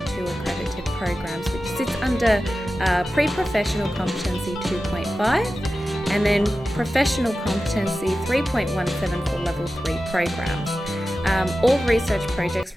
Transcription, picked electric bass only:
\new Staff \with { instrumentName = "Picked electric bass" } { \clef bass \time 7/8 \key g \major \tempo 4 = 150 g,,16 r16 d,8 fis,,8 r8 g,,16 r16 g,,8 r8 | fis,,8 ais,,16 r16 fis,,4 fis,,8 r8 fis,,16 cis,16 | d,16 r16 a,,8 c,8 r8 d,8 a,,8 r8 | g,,8 r8 g,,8 e,8 g,16 r16 b,,8. g,,16 |
ees,4 ees,8 ees,8 c8 r16 ees16 ees,8 | e,8 r8 e,8 a,8 e16 r16 e,8. e,16 | d,4 d,8 d,8 c8 r16 d16 d,8 | e,8 r8 e,8 d8 e16 r16 g,8. e,16 |
e,4 e,8 e,8 d8 r16 e16 e,8 | }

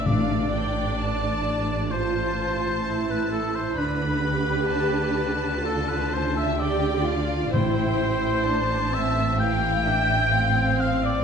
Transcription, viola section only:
\new Staff \with { instrumentName = "Viola section" } { \time 4/4 \key f \lydian \tempo 4 = 64 d'2 f'4 e'4 | d'8 g'4. f'4 g'8 f'8 | e'4 d'8 c'8 e8 d'8 c'4 | }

